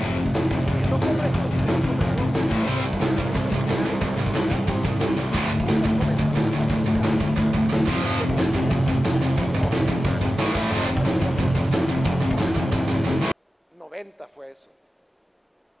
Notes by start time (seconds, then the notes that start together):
0.00 F1 F2 C3 F3, open hi-hat
0.18 F2 C3
0.26 kick
0.33 F1 F2 C3, snare, open hi-hat
0.50 F1 F2 C3, kick
0.67 F1 F2 C3, kick, open hi-hat
0.84 F1 F2 C3, kick
1.00 F1 F2 C3, snare, open hi-hat
1.17 F1 F2 C3
1.33 F1 F2 C3, kick, open hi-hat
1.50 F1 F2 C3
1.59 kick
1.67 F1 F2 C3, snare, open hi-hat
1.83 F2 C3, kick
2.00 F2 C3, kick, open hi-hat
2.18 F1 F2 C3, kick
2.33 G#1 F2 C3, snare, open hi-hat
2.49 A1 A2 E3 A3, kick
2.65 C2 C3 G3 C4, open hi-hat
2.82 C3 G3
2.93 kick
2.99 C2 C3 G3, snare, open hi-hat
3.16 C2 C3 G3, kick
3.33 C2 C3 G3, kick, open hi-hat
3.50 C2 C3 G3, kick
3.66 C2 C3 G3, open hi-hat
3.70 snare
3.83 C2 C3 G3
4.00 C2 C3 G3, kick, open hi-hat
4.16 C2 C3 G3
4.26 kick
4.33 C2 C3 G3, snare, open hi-hat
4.50 C3 G3, kick
4.67 C3 G3, kick, open hi-hat
4.83 C2 C3 G3, kick
5.00 C2 C3 G3, snare, open hi-hat
5.16 C2 C3 G3
5.32 D1 D2 A2 D3, kick, open hi-hat
5.49 D2 A2
5.60 kick
5.66 D1 D2 A2, snare, open hi-hat
5.83 D1 D2 A2, kick
6.01 D1 D2 A2, kick, open hi-hat
6.17 D1 D2 A2, kick
6.33 D1 D2 A2, snare, open hi-hat
6.51 D1 D2 A2
6.68 D1 D2 A2, kick, open hi-hat
6.84 D1 D2 A2
6.95 kick
7.01 D1 D2 A2, snare, open hi-hat
7.20 D2 A2, kick
7.36 D2 A2, kick, open hi-hat
7.53 D1 D2 A2, kick
7.70 E1 D2 A2, snare, open hi-hat
7.87 F1 F2 C3 F3, kick
8.02 F1 F2 C3 F3, open hi-hat
8.20 F2 C3
8.29 kick
8.37 F1 F2 C3, snare, open hi-hat
8.54 F1 F2 C3, kick
8.70 F1 F2 C3, kick, open hi-hat
8.86 F1 F2 C3, kick
9.04 F1 F2 C3, snare, open hi-hat
9.21 F1 F2 C3
9.37 F1 F2 C3, kick, open hi-hat
9.54 F1 F2 C3
9.63 kick
9.70 F1 F2 C3, snare, open hi-hat
9.88 F2 C3, kick
10.04 F2 C3, kick, open hi-hat
10.21 F1 F2 C3, kick
10.37 A1 A2 E3 A3, snare, open hi-hat
10.54 A1 A2 E3 A3, kick
10.70 F1 F2 C3 F3, open hi-hat
10.88 F2 C3
10.97 kick
11.04 F1 F2 C3, snare, open hi-hat
11.20 F1 F2 C3, kick
11.37 F1 F2 C3, kick, open hi-hat
11.55 F1 F2 C3, kick
11.70 F1 F2 C3, snare, open hi-hat
11.87 F1 F2 C3
12.05 F1 F2 C3, kick, open hi-hat
12.21 F1 F2 C3
12.31 kick
12.37 F1 F2 C3, snare, open hi-hat
12.56 F2 C3, kick
12.72 F2 C3, kick, snare
12.87 F1 F2 C3, snare
13.04 F1 F2 C3, snare
13.20 A1 A2 E3 A3, snare